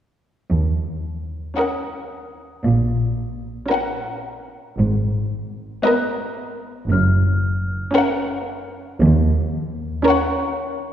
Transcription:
0.50 cello section D#2, double bass section D#2
1.57 viola section C#4, violin section A#4 F#5, celesta D#6
2.64 double bass section A#1, cello section A#2
3.70 viola section C#4, violin section A#4 F#5
4.78 double bass section G#1, cello section G#2
5.83 viola section B3, violin section A#4 D#5, celesta F#6
6.89 double bass section F#1, cello section F#2, celesta F6
7.94 viola section C#4, violin section A#4 F#5
9.00 double bass section D#2, cello section D#2
10.05 viola section C#4, violin section A#4, celesta C#5 C#6
10.09 violin section F#5

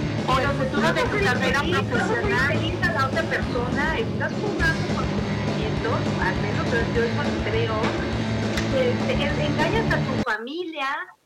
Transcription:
Already playing: distorted electric guitar D3 A3 D4 F#4
0.03 picked electric bass A2, kick
0.17 picked electric bass A2, distorted electric guitar D3 A3 D4 F#4, snare, open hi-hat
0.33 picked electric bass D2, kick
0.46 picked electric bass D2, distorted electric guitar D3 A3 D4 F#4, kick, open hi-hat
0.61 picked electric bass D2
0.75 picked electric bass A1, distorted electric guitar D3 A3 D4 F#4, snare, open hi-hat
0.90 picked electric bass B1
1.05 picked electric bass B1, distorted electric guitar B2 F#3 B3 D4 F#4, kick, open hi-hat
1.20 picked electric bass F#2, kick
1.34 picked electric bass F#2, distorted electric guitar B2 F#3 B3 D4 F#4, snare, open hi-hat
1.50 picked electric bass B1, kick
1.63 picked electric bass B1, distorted electric guitar B2 F#3 B3 D4 F#4, kick, open hi-hat
1.80 picked electric bass B1
1.94 picked electric bass F#1, distorted electric guitar B2 F#3 B3 D4 F#4, snare, open hi-hat
2.09 picked electric bass G#1
2.23 picked electric bass A1, distorted electric guitar A2 E3 A3 C#4 E4, kick, open hi-hat
2.39 picked electric bass E2, kick
2.52 picked electric bass E2, distorted electric guitar A2 E3 A3 C#4 E4, snare, open hi-hat
2.68 picked electric bass A1, kick
2.82 picked electric bass A1, distorted electric guitar A2 E3 A3 C#4 E4, kick, open hi-hat
3.00 picked electric bass A1
3.12 picked electric bass E1, distorted electric guitar A2 E3 A3 C#4 E4, snare, open hi-hat
3.28 picked electric bass G1
3.42 picked electric bass F1, overdriven electric guitar F2 C3, distorted electric guitar F3 A3 C4 F4, kick, open hi-hat
3.57 picked electric bass C2, kick
3.71 picked electric bass C2, overdriven electric guitar F2 C3, distorted electric guitar F3 A3 C4 F4, snare, open hi-hat
3.87 picked electric bass F1, kick
4.01 overdriven electric guitar F2 C3, distorted electric guitar F3 A3 C4 F4
4.30 overdriven electric guitar F2 C3, distorted electric guitar F3 A3 C4 F4, snare
4.45 snare
4.59 picked electric bass G1, distorted electric guitar G2 D3 G3 B3 D4, kick, crash
4.74 crash
4.88 picked electric bass D2, snare, crash
5.02 picked electric bass G1, overdriven electric guitar G2 D3 G3, kick, crash
5.17 picked electric bass G1, distorted electric guitar G2 D3 G3 B3, kick, crash
5.21 distorted electric guitar D4
5.32 picked electric bass D2, crash
5.46 picked electric bass G1, overdriven electric guitar G2 D3 G3, snare, crash
5.61 picked electric bass B1, kick, crash
5.76 picked electric bass G1, distorted electric guitar G2 D3 G3 B3 D4, kick, crash
5.91 picked electric bass B1, crash
6.06 picked electric bass G1, snare, crash
6.20 picked electric bass G1, overdriven electric guitar G2 D3 G3, kick, crash
6.35 picked electric bass G1, distorted electric guitar G2 D3 G3 B3 D4, kick, crash
6.49 picked electric bass E2, crash
6.65 picked electric bass E1, overdriven electric guitar G2 D3 G3, snare, crash
6.80 picked electric bass B1, kick, crash
6.94 picked electric bass A1, distorted electric guitar A2 E3 A3 C#4 E4, kick, crash
7.10 crash
7.24 picked electric bass E2, snare, crash
7.38 picked electric bass A1, overdriven electric guitar A2 E3 A3, kick, crash
7.53 picked electric bass A1, distorted electric guitar A2 E3 A3 C#4, kick, crash
7.58 distorted electric guitar E4
7.68 picked electric bass E1, crash
7.82 picked electric bass A1, overdriven electric guitar A2 E3 A3, snare, crash
7.98 picked electric bass D2, kick, crash
8.12 picked electric bass A1, distorted electric guitar A2 E3 A3 C#4 E4, kick, crash
8.27 picked electric bass C#2, crash
8.42 picked electric bass A1, snare, crash
8.56 picked electric bass A1, overdriven electric guitar E3 A3, kick, crash
8.60 overdriven electric guitar A2
8.69 picked electric bass A1, distorted electric guitar A2 E3 A3 C#4 E4, kick, crash
8.85 picked electric bass G2, crash
9.00 picked electric bass G1, overdriven electric guitar A2 E3 A3, snare, crash
9.14 picked electric bass D2, distorted electric guitar D3 A3 D4 F#4, kick, crash
9.29 picked electric bass D2, kick, crash
9.45 crash
9.58 picked electric bass A2, overdriven electric guitar D3 A3 D4, snare, crash
9.72 picked electric bass D2, distorted electric guitar A3 D4 F#4, kick, crash
9.76 distorted electric guitar D3
9.88 picked electric bass D2, kick, crash
10.02 picked electric bass A1, overdriven electric guitar D3 A3 D4, crash
10.18 picked electric bass D2, snare, crash

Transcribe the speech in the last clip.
O el futuro de tu carrera profesional. feliz a la otra persona, estás jugando con sentimientos, al menos yo, eso lo creo, y este, engañas a tu familia